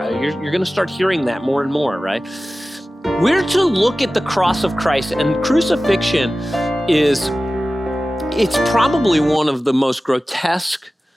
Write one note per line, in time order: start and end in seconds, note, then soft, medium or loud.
0.00 0.13 D3 medium
0.00 0.13 A3 soft
0.00 0.14 F#4 soft
0.00 0.14 A4 medium
0.00 0.14 C5 medium
0.00 0.14 D5 medium
0.00 0.14 D#5 medium
0.11 3.01 G2 medium
0.11 2.28 G4 medium
0.11 2.27 A#4 medium
0.47 1.87 D3 soft
0.82 1.51 A#3 soft
1.18 1.89 D4 soft
1.53 3.01 A#3 soft
1.90 3.02 D4 soft
3.04 4.41 G1 medium
3.04 4.41 G2 medium
3.04 4.42 D4 medium
3.04 4.41 F4 medium
3.04 4.41 A#4 medium
3.39 4.07 D3 soft
3.73 4.42 A#3 soft
4.09 4.43 D3 soft
4.46 5.81 A1 medium
4.46 5.81 A2 medium
4.82 5.49 A3 soft
5.14 5.83 C4 medium
5.14 5.81 D#4 soft
5.14 5.80 A4 medium
5.14 5.80 C5 medium
5.51 5.84 A3 medium
5.84 7.18 A#1 medium
5.84 7.18 A#2 medium
5.84 7.18 F4 medium
5.84 6.53 D5 medium
6.21 6.86 F3 medium
6.53 7.19 D4 medium
6.53 8.18 C5 medium
6.53 8.18 D5 medium
6.53 8.18 F5 medium
6.88 7.20 F3 medium
7.21 8.51 C2 medium
7.21 8.51 C3 medium
7.54 8.51 G3 medium
7.86 8.52 C4 medium
8.20 8.53 D#4 medium
8.54 9.36 A#1 medium
8.54 9.36 A#2 medium
8.54 9.36 F4 medium
8.54 9.36 A#4 medium
8.54 9.16 D5 loud
8.89 9.36 F3 medium
9.20 9.36 D4 medium